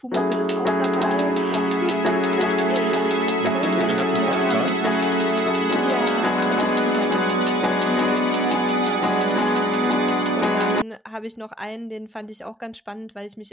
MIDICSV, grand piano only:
0, 0, Header, 1, 2, 480
1, 0, Start_track
1, 0, Key_signature, 3, "minor"
1, 0, Tempo, 348837
1, 200, Time_signature, 4, 2, 24, 8
1, 14886, End_track
2, 0, Start_track
2, 0, Title_t, "Grand piano"
2, 0, Program_c, 0, 0
2, 157, Note_on_c, 0, 54, 70
2, 176, Note_on_c, 0, 57, 63
2, 197, Note_on_c, 0, 61, 62
2, 218, Note_on_c, 0, 64, 64
2, 238, Note_on_c, 0, 68, 75
2, 498, Control_c, 0, 64, 127
2, 872, Note_off_c, 0, 54, 0
2, 881, Note_off_c, 0, 57, 0
2, 892, Note_off_c, 0, 61, 0
2, 894, Note_on_c, 0, 54, 87
2, 902, Note_off_c, 0, 64, 0
2, 904, Note_on_c, 0, 57, 83
2, 912, Note_off_c, 0, 68, 0
2, 916, Note_on_c, 0, 61, 82
2, 926, Note_on_c, 0, 64, 83
2, 937, Note_on_c, 0, 68, 98
2, 1337, Note_off_c, 0, 54, 0
2, 1357, Note_on_c, 0, 54, 86
2, 1358, Note_off_c, 0, 57, 0
2, 1371, Note_off_c, 0, 61, 0
2, 1376, Note_off_c, 0, 64, 0
2, 1378, Note_on_c, 0, 57, 78
2, 1381, Note_off_c, 0, 68, 0
2, 1397, Note_on_c, 0, 61, 78
2, 1418, Note_on_c, 0, 64, 78
2, 1437, Note_on_c, 0, 68, 93
2, 2052, Note_off_c, 0, 54, 0
2, 2072, Note_off_c, 0, 57, 0
2, 2073, Note_on_c, 0, 54, 70
2, 2091, Note_off_c, 0, 61, 0
2, 2093, Note_on_c, 0, 57, 65
2, 2102, Note_off_c, 0, 64, 0
2, 2111, Note_off_c, 0, 68, 0
2, 2112, Note_on_c, 0, 61, 65
2, 2134, Note_on_c, 0, 64, 64
2, 2153, Note_on_c, 0, 68, 77
2, 2789, Note_off_c, 0, 54, 0
2, 2799, Note_off_c, 0, 57, 0
2, 2809, Note_off_c, 0, 61, 0
2, 2813, Note_on_c, 0, 54, 92
2, 2820, Note_off_c, 0, 64, 0
2, 2822, Note_on_c, 0, 57, 81
2, 2829, Note_off_c, 0, 68, 0
2, 2833, Note_on_c, 0, 61, 81
2, 2841, Note_on_c, 0, 64, 82
2, 2853, Note_on_c, 0, 68, 98
2, 3251, Note_off_c, 0, 54, 0
2, 3272, Note_on_c, 0, 54, 85
2, 3274, Note_off_c, 0, 57, 0
2, 3290, Note_off_c, 0, 61, 0
2, 3293, Note_off_c, 0, 64, 0
2, 3295, Note_on_c, 0, 57, 78
2, 3299, Note_off_c, 0, 68, 0
2, 3313, Note_on_c, 0, 61, 82
2, 3334, Note_on_c, 0, 64, 79
2, 3354, Note_on_c, 0, 68, 92
2, 3976, Note_off_c, 0, 54, 0
2, 3995, Note_off_c, 0, 57, 0
2, 3997, Note_on_c, 0, 54, 69
2, 4010, Note_off_c, 0, 61, 0
2, 4016, Note_on_c, 0, 57, 65
2, 4020, Note_off_c, 0, 64, 0
2, 4030, Note_off_c, 0, 68, 0
2, 4035, Note_on_c, 0, 61, 65
2, 4057, Note_on_c, 0, 64, 64
2, 4076, Note_on_c, 0, 68, 80
2, 4711, Note_off_c, 0, 54, 0
2, 4721, Note_off_c, 0, 57, 0
2, 4730, Note_off_c, 0, 61, 0
2, 4738, Note_on_c, 0, 54, 93
2, 4742, Note_off_c, 0, 64, 0
2, 4746, Note_on_c, 0, 57, 82
2, 4751, Note_off_c, 0, 68, 0
2, 4757, Note_on_c, 0, 61, 81
2, 4767, Note_on_c, 0, 64, 83
2, 4778, Note_on_c, 0, 68, 98
2, 5179, Note_off_c, 0, 54, 0
2, 5198, Note_off_c, 0, 57, 0
2, 5200, Note_on_c, 0, 54, 88
2, 5211, Note_off_c, 0, 61, 0
2, 5216, Note_off_c, 0, 64, 0
2, 5219, Note_on_c, 0, 57, 80
2, 5222, Note_off_c, 0, 68, 0
2, 5240, Note_on_c, 0, 61, 79
2, 5259, Note_on_c, 0, 64, 80
2, 5279, Note_on_c, 0, 68, 93
2, 5899, Note_off_c, 0, 54, 0
2, 5918, Note_off_c, 0, 57, 0
2, 5920, Note_on_c, 0, 54, 72
2, 5933, Note_off_c, 0, 61, 0
2, 5939, Note_on_c, 0, 57, 65
2, 5943, Note_off_c, 0, 64, 0
2, 5952, Note_off_c, 0, 68, 0
2, 5959, Note_on_c, 0, 61, 66
2, 5981, Note_on_c, 0, 64, 64
2, 5999, Note_on_c, 0, 68, 79
2, 6633, Note_off_c, 0, 54, 0
2, 6642, Note_off_c, 0, 57, 0
2, 6652, Note_off_c, 0, 61, 0
2, 6660, Note_on_c, 0, 54, 92
2, 6663, Note_off_c, 0, 64, 0
2, 6669, Note_on_c, 0, 57, 83
2, 6673, Note_off_c, 0, 68, 0
2, 6679, Note_on_c, 0, 61, 82
2, 6689, Note_on_c, 0, 64, 83
2, 6699, Note_on_c, 0, 68, 97
2, 7123, Note_off_c, 0, 54, 0
2, 7127, Note_off_c, 0, 57, 0
2, 7133, Note_off_c, 0, 61, 0
2, 7137, Note_off_c, 0, 64, 0
2, 7142, Note_off_c, 0, 68, 0
2, 7508, Note_on_c, 0, 54, 65
2, 7519, Note_on_c, 0, 57, 60
2, 7529, Note_on_c, 0, 61, 59
2, 7539, Note_on_c, 0, 64, 61
2, 7548, Note_on_c, 0, 69, 71
2, 7818, Note_off_c, 0, 54, 0
2, 7839, Note_on_c, 0, 54, 70
2, 7848, Note_off_c, 0, 57, 0
2, 7853, Note_off_c, 0, 61, 0
2, 7858, Note_off_c, 0, 64, 0
2, 7859, Note_on_c, 0, 56, 66
2, 7862, Note_off_c, 0, 69, 0
2, 7880, Note_on_c, 0, 59, 65
2, 7895, Control_c, 0, 64, 0
2, 7902, Note_on_c, 0, 62, 64
2, 7921, Note_on_c, 0, 68, 78
2, 8157, Control_c, 0, 64, 127
2, 8552, Note_off_c, 0, 54, 0
2, 8562, Note_off_c, 0, 56, 0
2, 8573, Note_off_c, 0, 59, 0
2, 8577, Note_on_c, 0, 54, 92
2, 8584, Note_off_c, 0, 62, 0
2, 8587, Note_on_c, 0, 56, 82
2, 8593, Note_off_c, 0, 68, 0
2, 8597, Note_on_c, 0, 59, 84
2, 8606, Note_on_c, 0, 62, 81
2, 8617, Note_on_c, 0, 68, 98
2, 9014, Note_off_c, 0, 54, 0
2, 9035, Note_on_c, 0, 54, 86
2, 9036, Note_off_c, 0, 56, 0
2, 9051, Note_off_c, 0, 59, 0
2, 9056, Note_off_c, 0, 62, 0
2, 9057, Note_on_c, 0, 56, 81
2, 9061, Note_off_c, 0, 68, 0
2, 9076, Note_on_c, 0, 59, 80
2, 9097, Note_on_c, 0, 62, 81
2, 9117, Note_on_c, 0, 68, 97
2, 9735, Note_off_c, 0, 54, 0
2, 9756, Note_on_c, 0, 54, 69
2, 9757, Note_off_c, 0, 56, 0
2, 9771, Note_off_c, 0, 59, 0
2, 9777, Note_on_c, 0, 56, 66
2, 9781, Note_off_c, 0, 62, 0
2, 9791, Note_off_c, 0, 68, 0
2, 9797, Note_on_c, 0, 59, 66
2, 9816, Note_on_c, 0, 62, 64
2, 9838, Note_on_c, 0, 68, 77
2, 10471, Note_off_c, 0, 54, 0
2, 10481, Note_off_c, 0, 56, 0
2, 10491, Note_off_c, 0, 59, 0
2, 10499, Note_on_c, 0, 54, 90
2, 10501, Note_off_c, 0, 62, 0
2, 10510, Note_on_c, 0, 56, 83
2, 10512, Note_off_c, 0, 68, 0
2, 10519, Note_on_c, 0, 59, 84
2, 10530, Note_on_c, 0, 62, 85
2, 10539, Note_on_c, 0, 68, 100
2, 10937, Note_off_c, 0, 54, 0
2, 10957, Note_off_c, 0, 56, 0
2, 10957, Note_on_c, 0, 54, 89
2, 10972, Note_off_c, 0, 59, 0
2, 10978, Note_off_c, 0, 62, 0
2, 10978, Note_on_c, 0, 56, 80
2, 10982, Note_off_c, 0, 68, 0
2, 10998, Note_on_c, 0, 59, 80
2, 11016, Note_on_c, 0, 62, 80
2, 11038, Note_on_c, 0, 68, 98
2, 11656, Note_off_c, 0, 54, 0
2, 11676, Note_off_c, 0, 56, 0
2, 11677, Note_on_c, 0, 54, 69
2, 11692, Note_off_c, 0, 59, 0
2, 11697, Note_on_c, 0, 56, 65
2, 11701, Note_off_c, 0, 62, 0
2, 11712, Note_off_c, 0, 68, 0
2, 11718, Note_on_c, 0, 59, 66
2, 11736, Note_on_c, 0, 62, 66
2, 11757, Note_on_c, 0, 68, 80
2, 12391, Note_off_c, 0, 54, 0
2, 12401, Note_off_c, 0, 56, 0
2, 12412, Note_off_c, 0, 59, 0
2, 12416, Note_on_c, 0, 54, 92
2, 12421, Note_off_c, 0, 62, 0
2, 12426, Note_on_c, 0, 56, 85
2, 12431, Note_off_c, 0, 68, 0
2, 12435, Note_on_c, 0, 59, 82
2, 12445, Note_on_c, 0, 62, 84
2, 12456, Note_on_c, 0, 68, 103
2, 12854, Note_off_c, 0, 54, 0
2, 12874, Note_off_c, 0, 56, 0
2, 12875, Note_on_c, 0, 54, 88
2, 12891, Note_off_c, 0, 59, 0
2, 12895, Note_on_c, 0, 56, 82
2, 12896, Note_off_c, 0, 62, 0
2, 12901, Note_off_c, 0, 68, 0
2, 12916, Note_on_c, 0, 59, 80
2, 12934, Note_on_c, 0, 62, 80
2, 12956, Note_on_c, 0, 68, 99
2, 13574, Note_off_c, 0, 54, 0
2, 13594, Note_off_c, 0, 56, 0
2, 13594, Note_on_c, 0, 54, 72
2, 13611, Note_off_c, 0, 59, 0
2, 13615, Note_on_c, 0, 56, 65
2, 13620, Note_off_c, 0, 62, 0
2, 13631, Note_off_c, 0, 68, 0
2, 13635, Note_on_c, 0, 59, 64
2, 13655, Note_on_c, 0, 62, 65
2, 13675, Note_on_c, 0, 68, 78
2, 14310, Note_off_c, 0, 54, 0
2, 14320, Note_off_c, 0, 56, 0
2, 14330, Note_off_c, 0, 59, 0
2, 14334, Note_on_c, 0, 54, 91
2, 14340, Note_off_c, 0, 62, 0
2, 14343, Note_on_c, 0, 56, 84
2, 14350, Note_off_c, 0, 68, 0
2, 14355, Note_on_c, 0, 59, 85
2, 14366, Note_on_c, 0, 62, 82
2, 14375, Note_on_c, 0, 68, 101
2, 14772, Note_off_c, 0, 54, 0
2, 14792, Note_on_c, 0, 54, 88
2, 14793, Note_off_c, 0, 56, 0
2, 14810, Note_off_c, 0, 59, 0
2, 14813, Note_on_c, 0, 56, 80
2, 14816, Note_off_c, 0, 62, 0
2, 14820, Note_off_c, 0, 68, 0
2, 14833, Note_on_c, 0, 59, 79
2, 14886, Note_off_c, 0, 54, 0
2, 14886, Note_off_c, 0, 56, 0
2, 14886, Note_off_c, 0, 59, 0
2, 14886, End_track
0, 0, End_of_file